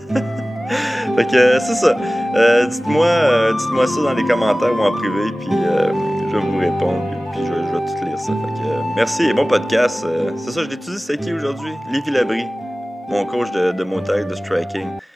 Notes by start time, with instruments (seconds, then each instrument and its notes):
Already playing: nylon-string guitar G3 B3 D4
0.09 nylon-string guitar A2 G4, string section A2 G3 C4, flute E5
0.56 flute A5
1.04 nylon-string guitar A3 C4 G4, flute G5
1.50 nylon-string guitar C4, flute F5
1.96 nylon-string guitar A3 C4 G4, flute G5
2.84 nylon-string guitar A2 F4, string section D3 F3, flute A5
3.29 flute D6
3.73 nylon-string guitar A3 C4 F4, flute C6
3.86 flute C6 D6
4.00 flute B5 C6
4.17 nylon-string guitar C4, flute B5
4.59 nylon-string guitar A3 C4 F4, flute C6
4.93 flute D6
5.02 flute C6
5.10 flute B5
5.19 flute C6
5.49 string section G2 B3, nylon-string guitar G3 G4, flute G5
5.93 flute A5
6.39 nylon-string guitar B3 D4 G4, flute G5
6.85 nylon-string guitar B3, flute F5
7.26 flute A5
7.32 nylon-string guitar B3, flute G5
7.36 nylon-string guitar D4 G4
8.24 string section A2 G3 C4, nylon-string guitar A2, flute A5
8.28 nylon-string guitar G4
9.21 nylon-string guitar A3 C4 G4
9.70 nylon-string guitar C4
10.19 nylon-string guitar A3 C4 G4
11.17 nylon-string guitar A2 G4, flute E5
11.59 flute B5
11.66 flute A5
12.13 nylon-string guitar A3 C4 G4, flute G5
12.59 nylon-string guitar C4, flute F5
13.04 nylon-string guitar C4, flute G5
13.08 nylon-string guitar A3 G4
13.71 flute E5
13.88 flute D5 E5
13.94 nylon-string guitar G2 D4
14.37 flute F5
14.45 flute E5 F5
14.76 flute G5 A5
14.81 nylon-string guitar G3 C4 D4